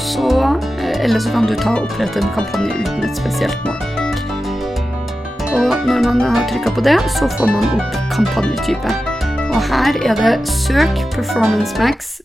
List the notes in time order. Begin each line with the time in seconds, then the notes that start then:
Already playing: A1 A2 D3 D4 A4
0.00 A3 D4 F#4
0.14 D4 F#4
0.30 D2 D3 A3
0.61 D3 A3 D4 F#4
0.79 D4 F#4
0.94 A1 A2 D4
1.11 D4 B4
1.25 D3 A3 D4 F#4 C5
1.43 D4 D#5
1.58 A1 A2 A3 E5
1.76 D5
1.89 E3 A3 C#4 E4 G4 C#5
2.06 C#4 B4
2.22 E2 B2 E4 C#5
2.38 G4 D5
2.54 C#3 A3 E5
2.70 G4 F5
2.85 D2 D3 A3 F#5
3.02 D4 A5
3.17 C2 D3 A3 D4 F#4
3.34 D4 C#5
3.48 B1 A2 D4 D5
3.65 D4 E5
3.80 A1 D3 A3 D4 F#4 F#5
3.97 D4 F#4 E5
4.12 G1 G2 D4 D5
4.29 G3 A4
4.44 D3 G3 B3 G4
4.61 B3 D4 G4
4.76 D2 B2 G3
4.93 B3
5.08 C3 D4
5.25 G4
5.39 D2 D3 G3 A5
5.47 A3
5.56 D4 G5
5.71 D3 A3 D4 F#4 D5 F#5
5.88 D4 F#4 E5
6.03 A1 A2 D4 F#5
6.20 D4 G5
6.34 D3 A3 D4 F#4 D5 F#5 A5
6.51 D4 F#4 A#5
6.66 A1 A2 E4 C6
6.84 A3
6.98 G1 E3 A3 C4 E4 C5 A5
7.15 E4 G5
7.30 A1 E2 G3 F#5
7.37 A3
7.47 C4 A5
7.61 B1 E3 A3 C4 E4 C5 G#5 A5
7.79 G4 F#5
7.94 C2 C3 G3 G5
8.11 E4 F#5
8.25 E3 G3 C4 E4 C5 E5 G5
8.43 G4 D5
8.57 G1 B2 E4 E5
8.74 C4 G4
8.89 C3 C4 E4 G4 C5 G5
9.06 E4 E5
9.21 D2 D3 A3 F#5
9.38 D4 E5
9.52 G1 D3 A3 D4 F#4 D5 F#5
9.69 D4 F#4 C5
9.85 A1 E3 D4 D5
10.01 D4 F#4
10.16 B1 D3 A3 F#4 D5 F#5
10.34 D4
10.48 C2 C3 G3
10.65 G4
10.79 E3 G3 C4 E4 C5 G5
10.96 C4 E4
11.11 G2 G4
11.29 E4 F#5
11.43 E3 G3 C4 E4 C5 G5
11.60 C4 E4 G#5
11.75 A1 A2 A3 A5
11.92 E4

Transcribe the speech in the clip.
så, eh, eller så kan du ta opprette en kampanje uten et spesielt mål. Og når man har trykka på det, så får man opp kampanjetype. Og her er det søk, Performance Max,